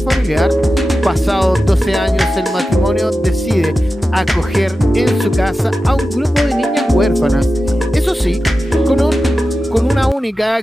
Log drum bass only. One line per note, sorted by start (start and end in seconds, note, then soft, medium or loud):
0.00 0.10 G#1 medium
0.11 0.36 G#1 loud
0.37 0.62 C#2 loud
0.64 0.88 C#2 loud
0.90 1.40 C#2 loud
1.42 1.67 C#2 loud
1.68 2.06 B1 medium
2.08 2.20 A#1 medium
2.72 3.13 F2 medium
3.12 3.49 D#2 medium
3.50 3.88 F2 medium
4.03 4.28 D#2 medium
4.29 4.54 D#2 loud
4.55 4.80 F2 medium
4.81 5.06 G2 loud
5.07 5.57 G2 loud
5.59 5.84 G2 medium
5.85 6.23 F2 medium
6.25 6.37 D#2 medium
6.90 7.28 A#1 loud
7.29 7.66 G#1 medium
7.68 8.06 A#1 loud
8.20 8.45 G#1 medium
8.46 8.71 G#1 loud
8.72 8.97 C#2 loud
8.98 9.23 C#2 loud
9.24 9.74 C#2 loud
9.77 10.02 C#2 loud
10.03 10.12 B1 medium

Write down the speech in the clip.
familiar. Pasados 12 años, el matrimonio decide acoger en su casa a un grupo de niñas huérfanas. Eso sí, con, un, con una única